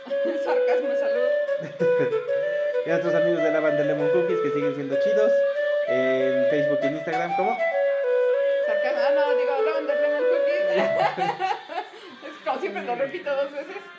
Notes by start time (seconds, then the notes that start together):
0.10 C#5
0.46 B4
0.82 C#5
1.16 D5
1.47 C#5
1.80 B4
2.11 A4
2.28 C#5
2.43 D5
2.73 B4
2.89 C#5
3.05 D5
3.37 E5
3.68 D5
3.84 C#5
3.99 B4
4.29 A4
4.61 B4
4.92 C#5
5.55 D5
5.87 E5
6.19 C#5
6.50 D5
6.81 E5
7.12 F#5
7.29 G5
7.43 F#5
7.59 E5
7.73 C#5
8.04 B4
8.34 C#5
8.64 D5
8.96 C#5
9.26 B4
9.57 A4
9.73 C#5
9.88 D5
10.19 B4
10.34 C#5
10.50 D5
10.78 E5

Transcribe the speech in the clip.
Sarcasmo salud. y a nuestros amigos de la banda Lemon Cookies que siguen siendo chidos. En Facebook y en Instagram como Sarcasmo, ah, no, digo Lavender Lemon Cookies. es como siempre lo repito dos veces.